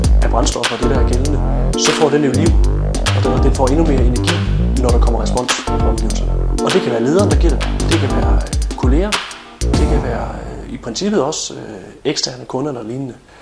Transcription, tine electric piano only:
X:1
M:4/4
L:1/16
Q:"Swing 16ths" 1/4=99
K:Gm
V:1 name="Tine electric piano"
z4 z [B,DFA] [B,DFA] z4 [B,DFA]4- [B,DFA] | z4 z [B,DEG] [B,DEG] z8 z | z4 z [B,DFA] [B,DFA] z4 [B,DFA]4- [B,DFA] | z4 z [B,D=EG] [B,DEG] z8 z |
[B,DFA]2 z12 z2 |]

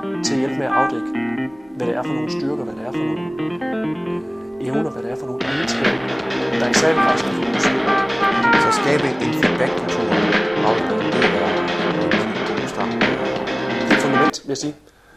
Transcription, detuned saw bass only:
X:1
M:4/4
L:1/16
Q:1/4=134
K:Cdor
V:1 name="Detuned saw bass" clef=bass
z16 | z16 | z16 | C,, z3 C,,8 z2 G,,,2 |
C,, z2 C,, C,,8 E,, z2 F,, | F,, z3 F,,8 z2 C,,2 | F,, z2 F,, F,,8 A,,2 C,, z | C,, z3 C,,8 z2 G,,,2 |]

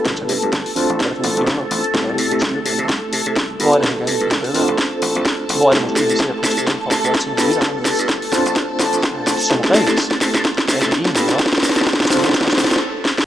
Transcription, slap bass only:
X:1
M:4/4
L:1/16
Q:"Swing 16ths" 1/4=127
K:C
V:1 name="Slap bass" clef=bass
G,,, z G,, G,, G,,, z D,, A,,, D,, z A,,, A,,, D,, z A,,, z | C,, z C, C, C,, z C, C, C,, z C, C, C,, z G,, z | G,,, z G,, G,, G,,, z D,, A,,, z2 A,,, A,,, D,, z A,,, z | C,, z C, C, C,, z C, C, C,, z C, C, C,, z G,, z |
G,,, z G,, G,, G,,, z D,, A,,, z2 A,,, A,,, D,, z A,,, z | C,, z C, C, C,, z C, C, C,, z C, C, C,, z G,, z | G,,, z G,, G,, G,,, z D,, A,,, z2 A,,, A,,, z4 |]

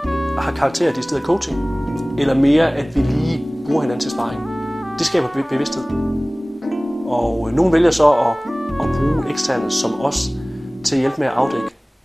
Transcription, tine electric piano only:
X:1
M:4/4
L:1/16
Q:"Swing 16ths" 1/4=82
K:Bm
V:1 name="Tine electric piano"
[E,B,C^DFG]6- [E,B,CDFG] z [E,^A,C=DF]2 [E,A,CD^EF]6 | [A,B,CDF]4 [A,B,CDF]6- [A,B,CDF] z3 [A,B,DEc]2 | [A,=CD_EG]4 [A,CDE=E=F]6- [A,CD_E=EF] z3 [A,CD_EF]2 | [G,B,DEF]4 [G,B,DEF]6- [G,B,DEF] z3 [G,B,DEA]2 |]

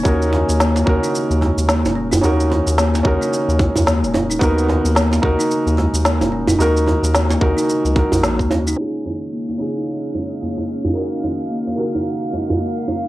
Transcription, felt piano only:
X:1
M:4/4
L:1/8
Q:"Swing 16ths" 1/4=110
K:Ebm
V:1 name="Felt piano"
[DEGB]3 [DEGB]4- [DEGB] | [DEGB]3 [DEGB]4- [DEGB] | [CEGB]3 [EGB]4- [EGB] | [EGB]3 [EGB]2 [EGB]3 |
[DEFA]3 [DEFA]4- [DEFA] | [B,EGB]3 [B,EGB]4- [B,EGB] |]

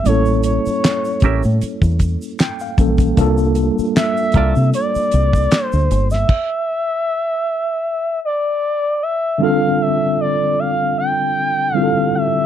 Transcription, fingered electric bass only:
X:1
M:4/4
L:1/16
Q:"Swing 16ths" 1/4=77
K:Dm
V:1 name="Fingered electric bass" clef=bass
A,,,3 z3 A,,, A,, z E,,2 z3 B,,,2 | C,,3 z3 C,, C, z2 C,,2 z D,, G,,,2 | z16 | z16 |]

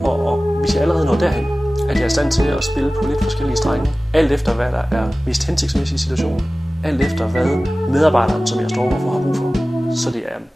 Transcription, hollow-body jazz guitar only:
X:1
M:4/4
L:1/8
Q:"Swing" 1/4=95
K:C#m
V:1 name="Hollow-body jazz guitar"
z3 [G,B,E] z3 [F,CEA] | z3 [F,CEA] z3 [G,B,E] | z3 [G,B,E] z3 [F,CEA] | z4 [F,CEA] z3 |]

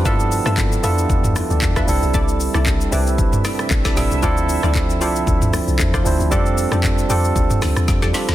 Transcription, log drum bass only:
X:1
M:4/4
L:1/16
Q:"Swing 16ths" 1/4=115
K:C
V:1 name="Log drum bass" clef=bass
G,,3 G,,3 F,,2 E,,3 D,, E,,2 C,, C,, | C,,3 C,,3 C,,4 z2 A,,,2 A,,, C,, | D,,3 D,,3 C,,2 D,,3 C,, E,,2 D,, D,, | F,,3 F,,3 F,,2 D,, z D,, E,, F,, E,, z D,, |]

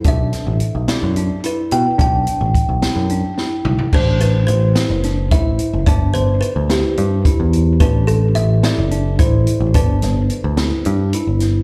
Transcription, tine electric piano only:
X:1
M:7/8
L:1/8
Q:1/4=108
K:Ador
V:1 name="Tine electric piano"
D2 z E D E2 | D2 z E D E2 | D2 z E D E2 | D2 z E D E2 |
D2 z E D E2 | D2 z E D E2 |]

